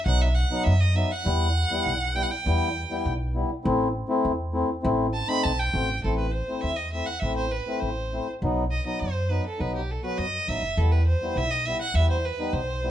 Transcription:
0.06 B1 F#3 B3 D#4 F#5
0.21 E5
0.34 F#5
0.51 F#3 B3 D#4
0.64 F#2 E5
0.80 D#5
0.95 F#3 B3 D#4 E5
1.11 F#5
1.24 E2 G3 B3 E4
1.71 G3 B3 E4
1.86 B1
2.15 G3 B3 E4 G5
2.23 F#5
2.31 G5
2.46 E2 G3 B3 E4
2.90 G3 B3 E4
3.05 B1
3.35 G3 B3 E4
3.64 A1 A3 C4 E4
4.08 A3 C4 E4
4.25 E2
4.53 A3 C4 E4
4.83 A1 A3 C4 E4
5.14 A5
5.28 A3 C4 D#4 B5
5.44 B1 A5
5.59 G5
5.73 A1 A3 C4 F#4
6.04 A1 A3 C4 E4 A4
6.18 B4
6.31 C5
6.48 A3 C4 E4
6.61 E2 E5
6.76 D#5
6.93 A3 C4 E4 E5
7.06 F#5
7.19 A1 A3 C4 E4 E5
7.37 C5
7.52 B4
7.67 A3 C4 E4
7.80 A1 C5
8.13 A3 C4 E4
8.42 B1 F#3 B3 D#4
8.71 D#5
8.85 F#3 B3 D#4 D#5
9.00 F#2 C5
9.30 F#3 B3 D#4 B4
9.47 A4
9.59 B1 F#3 B3 D#4 B4
9.76 G4
9.91 A4
10.03 F#3 B3 F#4 B4
10.18 F#2 D#5
10.47 A1 F#3 B3 D#4 E5
10.62 F#1
10.77 E2 G3 B3 E4 A4
10.92 B4
11.07 C5
11.22 G3 B3 E4
11.36 B1 E5
11.51 D#5
11.65 G3 B3 E4 E5
11.82 F#5
11.94 E2 G3 B3 E4 E5
12.10 C5
12.25 B4
12.39 G3 B3 D#4
12.53 B1 C5
12.83 G3 B3 E4

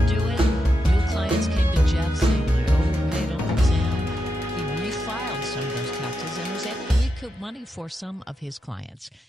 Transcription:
Already playing: A#1 A#2 G#3 A#3 C#4 E4 G4 G#4 A#4 C#5
0.00 C#4
0.19 ride, tambourine
0.30 E4 G#4 B4
0.38 C#2 A#3 C#4 E4 G#4 A#4, kick, snare, clap, ride, tambourine
0.65 C#5, kick, ride, tambourine
0.85 E2 C#5 F#5, kick, ride, tambourine
0.98 snare
1.10 A#3 C4 E4 G#4 A#4 E5, ride, tambourine
1.16 C#4
1.30 E2 D#5, snare, clap, ride, tambourine
1.56 C#5, kick, snare, ride, tambourine
1.75 D#2 D#3 G#3 B3 D#4 G#4 B4, kick, ride, tambourine
2.02 ride, tambourine
2.20 B1 G#3 B3 D#4 G#4 A#4 D#5, kick, snare, clap, ride, tambourine
2.48 G4 A#4 C#5, kick, ride, tambourine
2.66 D#2 D#3 G3 A#3 C#4 D#4 G4 A#4, kick, ride, tambourine
2.80 snare
2.92 A#3 C#4 D#4 G4 C5, ride, tambourine
3.00 C#5
3.13 C#2, snare, clap, tambourine
3.38 A1, mid tom, tambourine
3.49 floor tom
3.55 G#1 F#3 B3 D#4 G#4, kick, clap, crash
3.59 F#4 G#4
3.84 crash
3.91 ride
3.99 crash
4.07 ride
4.17 crash
4.26 ride
4.34 crash
4.42 ride
4.49 crash
4.58 ride
4.68 crash
4.77 ride
4.84 crash
4.91 ride
5.00 crash
5.09 ride
5.19 crash
5.27 ride
5.34 crash
5.42 ride
5.52 crash
5.61 ride
5.70 crash
5.77 ride
5.84 crash
5.93 ride
6.03 crash
6.13 ride
6.20 crash
6.27 ride
6.35 crash
6.45 ride
6.55 crash
6.63 ride
6.70 crash
6.90 kick, crash

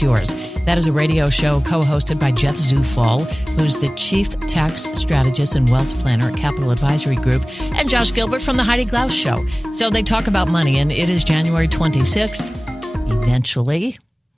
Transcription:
Already playing: F1 G#3 F4 D#5
0.01 D#4, cajon slap, cabasa
0.16 F1, cajon bass, open hi-hat, cabasa, claves
0.29 D#4, snare, cabasa
0.44 cajon slap, open hi-hat
0.56 C2, kick, cajon bass, cajon slap, cabasa, claves
0.71 D#1 D#4, open hi-hat, cabasa
0.83 D#4, cabasa
0.99 F4, cajon slap, open hi-hat, claves
1.11 F1 F4, kick, cabasa
1.26 cajon bass, open hi-hat, cabasa
1.39 D#4, snare, cabasa, claves
1.54 C2, open hi-hat
1.66 D#4, cabasa
1.82 cajon slap, open hi-hat, cabasa, claves
1.94 kick, cabasa
2.09 D#4, open hi-hat
2.21 D#4, cajon slap, cabasa, claves
2.36 F1 F4, cajon bass, open hi-hat, cabasa
2.49 F4, snare, cabasa
2.63 cajon slap, open hi-hat, claves
2.76 C2 D#4, cajon bass, cajon slap, cabasa
2.92 D#1, open hi-hat, cabasa
3.04 D#4, cabasa, claves
3.19 snare, open hi-hat
3.31 C2, kick, cabasa
3.47 C2 D#4, open hi-hat, cabasa, claves
3.59 D#4, snare, cabasa
3.74 F4, open hi-hat
3.86 F4, cajon bass, cabasa, claves
4.02 open hi-hat, cabasa
4.14 D#1 F#3 D#4 F4, kick, cabasa
4.41 D#4, cajon slap, cabasa, claves
4.57 D#1, cajon bass, open hi-hat, cabasa
4.69 snare, cabasa
4.84 D#4, cajon slap, open hi-hat, claves
4.96 A#1 D#4, kick, cajon bass, cajon slap, cabasa
5.11 C#2 F#4, open hi-hat, cabasa
5.24 F4, cabasa, claves
5.39 cajon slap, open hi-hat
5.51 D#1 D#4, kick, cabasa
5.67 cajon bass, open hi-hat, cabasa, claves
5.79 D#4, snare, cabasa
5.94 A#1, open hi-hat
6.07 cabasa, claves
6.22 D#4, cajon slap, open hi-hat, cabasa
6.34 D#4, kick, cabasa
6.49 F#4, claves
6.62 F4, cajon slap, cabasa
6.77 D#1, cajon bass, open hi-hat, cabasa
6.89 D#4, snare, cabasa, claves
7.04 cajon slap, open hi-hat
7.16 A#1 D#4, cajon bass, cajon slap, cabasa
7.32 C#2, open hi-hat, cabasa, claves
7.45 cabasa
7.60 F#1 D#4, snare, open hi-hat
7.72 D#4, kick, cabasa, claves
7.87 F#4, open hi-hat, cabasa
7.99 F4, snare, cabasa
8.15 open hi-hat, claves
8.27 D#4, cajon bass, cabasa
8.42 D#1, open hi-hat, cabasa
8.54 F1 G#3 D#4 F4 D#5, kick, cabasa, claves
8.82 cajon slap, cabasa
8.97 F1 D#4, cajon bass, open hi-hat, cabasa, claves
9.09 D#4, snare, cabasa
9.24 F4, cajon slap, open hi-hat
9.36 C2 F4, cajon bass, kick, cajon slap, cabasa, claves
9.52 D#1, open hi-hat, cabasa
9.64 D#4, cabasa
9.79 cajon slap, open hi-hat, claves
9.92 F1 D#4, kick, cabasa
10.07 cajon bass, open hi-hat, cabasa
10.20 snare, cabasa, claves
10.35 C2 D#4, open hi-hat
10.47 D#4, cabasa
10.62 F4, cajon slap, open hi-hat, cabasa, claves
10.74 F4, kick, cabasa
10.90 open hi-hat
11.01 D#4, cajon slap, cabasa, claves
11.17 F1, cajon bass, open hi-hat, cabasa
11.30 D#4, snare, cabasa
11.44 cajon slap, open hi-hat, claves
11.56 C2, cajon bass, cajon slap, cabasa
11.72 D#1 D#4, open hi-hat, cabasa
11.84 D#4, cabasa, claves
12.00 F2 F4, snare, open hi-hat
12.12 D#5, kick, cabasa
12.27 open hi-hat, cabasa, claves
12.39 A#3, snare, cabasa
12.55 kick, open hi-hat
12.67 C4, cajon bass, cabasa, claves
12.82 F4, open hi-hat, cabasa
12.94 D#1 F#3 D#4 F4, kick, cabasa
13.11 F#4
13.22 F4, cajon slap, cabasa, claves

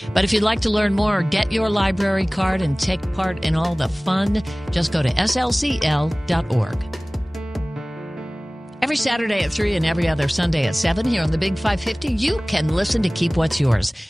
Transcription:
Already playing: A2 D3 F3 A3
0.15 D2, kick
0.36 E2, snare
0.47 D2
0.56 D2, kick
0.77 A3
0.98 D3, kick
1.18 D3
1.39 D2 F3, kick
1.59 A3
1.70 A2
1.80 F2, kick
2.00 snare
2.21 D3, kick
2.32 snare
2.41 D2 A3, kick
2.52 cross-stick
2.62 cross-stick
2.83 D2 D3, kick, closed hi-hat
3.03 D2 F3, kick, closed hi-hat
3.24 A3, closed hi-hat
3.44 D2, kick, closed hi-hat
3.65 snare, closed hi-hat
3.72 closed hi-hat
3.78 closed hi-hat
3.85 D3, kick, closed hi-hat
4.06 A3, closed hi-hat
4.17 F2
4.26 D2, kick, closed hi-hat
4.47 D3, closed hi-hat
4.67 D2 F3, kick
4.88 A3, closed hi-hat
5.09 D2, kick, closed hi-hat
5.29 snare, closed hi-hat
5.50 D2, kick, closed hi-hat
5.70 D2 A3, kick, closed hi-hat
5.81 cross-stick
5.91 closed hi-hat
6.11 D2 D3, kick, closed hi-hat
6.32 A2 F3, kick, closed hi-hat
6.52 A3, closed hi-hat
6.73 D2, kick, closed hi-hat
6.93 E2, snare, closed hi-hat
7.00 closed hi-hat
7.04 D2, closed hi-hat
7.14 D2, kick, closed hi-hat
7.34 A3, closed hi-hat
7.55 D3, kick, closed hi-hat
7.76 D3
7.96 F3
8.17 A3
8.99 A3
9.40 D2 D3, kick, closed hi-hat, crash
9.61 D2 F3, kick, closed hi-hat
9.81 A3, closed hi-hat
10.02 D2, kick, closed hi-hat
10.22 snare, closed hi-hat
10.29 closed hi-hat
10.36 closed hi-hat
10.43 D3, kick, closed hi-hat
10.63 A3, closed hi-hat
10.74 F2
10.84 D2, kick, closed hi-hat
11.04 D3, closed hi-hat
11.25 D2 F3, kick
11.46 A3, closed hi-hat
11.66 D2, kick, closed hi-hat
11.87 snare, closed hi-hat
12.07 D2, kick, closed hi-hat
12.28 D2 A3, kick, closed hi-hat
12.39 cross-stick
12.48 closed hi-hat
12.69 D2 D3, kick, closed hi-hat
12.89 A2 F3, kick, closed hi-hat
13.10 A3, closed hi-hat
13.30 D2, kick, closed hi-hat
13.51 E2, snare, closed hi-hat
13.58 D2, closed hi-hat
13.65 closed hi-hat
13.72 D2, kick, closed hi-hat

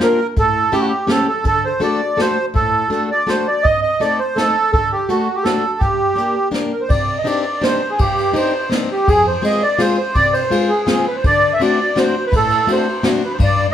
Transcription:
0.00 A#3 D4 F4 G4 A#4, snare, closed hi-hat
0.36 A2 A4, kick, closed hi-hat
0.72 A3 C#4 E4 G4, closed hi-hat
0.80 F#4
0.88 G4
1.07 A3 C#4 E4 G4 A4, snare, closed hi-hat
1.29 A4
1.44 D3 A4, kick, closed hi-hat
1.65 C5
1.80 A3 D4 F#4 A4 D5, closed hi-hat
2.17 A3 D4 F#4 A4 C5, snare, closed hi-hat
2.54 A2 A4, kick, closed hi-hat
2.90 A3 D4 F#4 A4, closed hi-hat
3.11 D5
3.27 A3 D4 F#4 A4 C5, snare, closed hi-hat
3.47 D5
3.63 C3 D#5, kick, closed hi-hat
3.82 D#5
4.00 A3 C4 D#4 A4 D5, closed hi-hat
4.19 C5
4.36 A3 C4 D#4 A4, snare, closed hi-hat
4.73 D3 A4, kick, closed hi-hat
4.92 G4
5.08 A3 D4 F#4 A4, closed hi-hat
5.35 G4
5.44 A3 D4 F#4 A4, snare, closed hi-hat
5.79 G2 G4, kick, closed hi-hat
6.16 A#3 D4 G4 A#4, closed hi-hat
6.51 A#3 D4 G4 A#4, snare, closed hi-hat
6.73 A#4
6.81 C5
6.89 C3 D5, kick, ride
7.18 D#5
7.24 C4 D4 D#4 G4 D5, ride
7.61 C4 D4 D#4 G4 C5, snare, ride
7.90 G#4
7.99 G2 G4, kick, ride
8.18 ride
8.33 C4 D4 D#4 G4 C5, ride
8.70 C4 D4 D#4 G4, snare, ride
8.92 G4
9.07 F2 G#4, kick, ride
9.27 C5
9.42 G#3 C4 F4 G#4 D#5, ride
9.63 D5
9.78 G#3 C4 F4 G#4 C5, snare, ride
9.98 C5
10.14 C3 D5, kick, ride
10.33 C5, ride
10.50 G#3 C4 F4 G#4, ride
10.68 G#4
10.86 G#3 C4 F4 G#4, snare, ride
11.07 B4
11.16 C5
11.24 D3 D5, kick, ride
11.53 E5
11.60 A3 C4 D4 F#4 D5, ride
11.96 A3 C4 D4 F#4 C5, snare, ride
12.27 B4
12.32 A2, kick, ride
12.36 A4
12.50 ride
12.67 A3 C4 D4 F#4, ride
12.72 C5
13.03 A3 C4 D4 F#4, snare, ride
13.25 B4
13.34 C5
13.39 G2, kick, ride
13.43 D5

